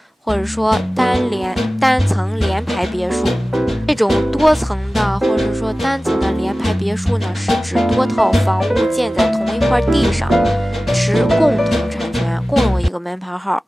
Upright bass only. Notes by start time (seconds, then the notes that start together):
0.29 D2
0.71 F#2
1.14 G2
1.42 muted upright bass stroke
1.56 A2
1.98 G2
2.40 E2
2.82 D2
3.24 B1
3.67 A1
3.95 muted upright bass stroke
4.10 G1
4.52 C2
4.94 B1
5.37 A1
5.79 E2
6.21 D2
6.64 F#2
7.06 G2
7.48 F2
7.91 A2
8.18 muted upright bass stroke
8.33 G2
8.75 E2
9.18 D2
9.61 C2
10.02 F1
10.45 G1
10.87 B1
11.29 A1
11.72 D2
12.13 B1
12.56 C2
12.83 muted upright bass stroke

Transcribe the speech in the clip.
或者说单连单层连排别墅，这种多层的或者说单层的连排别墅呢，是指多套房屋建在同一块地上。持共同产权，共用一个门牌号。